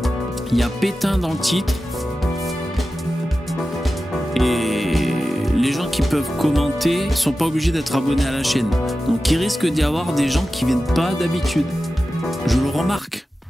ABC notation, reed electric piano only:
X:1
M:4/4
L:1/8
Q:"Swing 16ths" 1/4=111
K:Bdor
V:1 name="Reed electric piano"
[B,,B,DAc]3 z2 [B,,B,DAc] z [B,,B,DAc] | [E,B,FGd]3 z2 [E,B,FGd] z [E,B,FGd] | [E,B,FGd]3 z2 [E,B,FGd] z [E,B,FGd] | [B,,B,DAd]3 z2 [B,,B,DAc] z [B,,B,DAc] |
[B,,B,DAe]3 z2 [B,,B,DAe] z [B,,B,DAc] | [E,B,FGd]3 z2 [E,B,FGd] z [E,B,FGd] |]